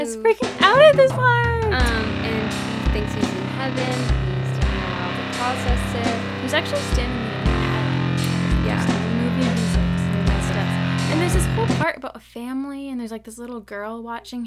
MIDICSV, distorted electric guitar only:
0, 0, Header, 1, 2, 480
1, 0, Start_track
1, 0, Tempo, 705882
1, 1229, Time_signature, 4, 2, 24, 8
1, 8046, End_track
2, 0, Start_track
2, 0, Title_t, "Distorted electric guitar"
2, 0, Program_c, 0, 30
2, 1215, Note_on_c, 0, 36, 74
2, 1221, Note_on_c, 0, 43, 98
2, 1230, Note_on_c, 0, 48, 100
2, 3127, Note_off_c, 0, 36, 0
2, 3131, Note_off_c, 0, 43, 0
2, 3135, Note_off_c, 0, 48, 0
2, 3141, Note_on_c, 0, 36, 88
2, 3149, Note_on_c, 0, 43, 94
2, 3154, Note_on_c, 0, 48, 83
2, 5051, Note_off_c, 0, 36, 0
2, 5055, Note_off_c, 0, 43, 0
2, 5057, Note_off_c, 0, 48, 0
2, 5069, Note_on_c, 0, 41, 95
2, 5074, Note_on_c, 0, 48, 89
2, 5082, Note_on_c, 0, 53, 100
2, 6975, Note_off_c, 0, 41, 0
2, 6978, Note_off_c, 0, 48, 0
2, 6981, Note_off_c, 0, 53, 0
2, 6988, Note_on_c, 0, 41, 88
2, 6997, Note_on_c, 0, 48, 89
2, 7004, Note_on_c, 0, 53, 93
2, 8046, Note_off_c, 0, 41, 0
2, 8046, Note_off_c, 0, 48, 0
2, 8046, Note_off_c, 0, 53, 0
2, 8046, End_track
0, 0, End_of_file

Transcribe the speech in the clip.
it's freaking out at this part. Um, and he thinks he's in heaven. He's taking a while to process it. he was actually standing in an alley, which I thought was interesting. Yeah. In the movie, he's like standing Under on the- steps, yeah. and there's this whole part about a family, and there's like this little girl watching